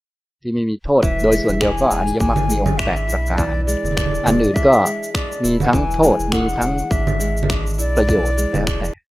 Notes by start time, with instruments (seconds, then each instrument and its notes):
1.02 sub bass E1, kora E3, flute E5, kick, shaker
1.19 shaker
1.32 kora G#3, shaker
1.48 sub bass E1, shaker
1.61 kora D4, flute G#5, finger snap, kick, shaker
1.78 shaker
1.90 sub bass E1, kora G#3, shaker
2.07 shaker
2.20 sub bass G#1, kora D4, flute G#5, kick, shaker
2.36 low conga, shaker
2.49 kora G#3, shaker
2.66 low conga, shaker
2.78 kora D4, flute E5, finger snap, kick, shaker
2.96 shaker
3.08 sub bass B1, kora E4, shaker
3.26 shaker
3.36 kora E3, flute D5, kick, shaker
3.65 kora G#3, flute D5, shaker
3.83 sub bass E1, low conga, shaker
3.91 low conga
3.97 kora D4, finger snap, kick, low conga, shaker
4.06 low conga
4.15 shaker
4.26 sub bass E1, kora G#3, low conga, shaker
4.44 shaker
4.54 kora D4, flute E5, kick, shaker
4.73 shaker
4.84 kora G#3, shaker
5.03 shaker
5.14 kora D4, flute D5, finger snap, kick, shaker
5.32 shaker
5.44 sub bass D1, kora E4, shaker
5.60 flute F#5, low conga, shaker
5.73 sub bass E1, kora E3, flute G#5, kick, shaker
5.91 shaker
6.03 kora G#3, shaker
6.19 sub bass E1, shaker
6.32 kora D4, flute F#5, finger snap, kick, shaker
6.49 shaker
6.61 sub bass E1, kora G#3, shaker
6.78 shaker
6.90 sub bass G#1, kora D4, flute E5, kick, shaker
7.07 low conga, shaker
7.20 kora G#3, shaker
7.37 shaker
7.43 low conga
7.49 kora D4, finger snap, kick, shaker
7.67 shaker
7.69 shaker
7.73 shaker
7.75 shaker
7.78 sub bass B1, kora E4, shaker
7.79 flute D5, shaker
7.96 shaker
8.07 kora E3, kick, shaker
8.26 shaker
8.37 kora G#3, shaker
8.54 sub bass E1, low conga, shaker
8.67 kora D4, finger snap, kick, shaker
8.84 shaker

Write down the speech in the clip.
ที่ไม่มีโทษ โดยส่วนเดียวก็อริยมรรคมีองค์แปดประการอันอื่นก็มีทั้งโทษมีทั้งประโยชน์แล้วแต่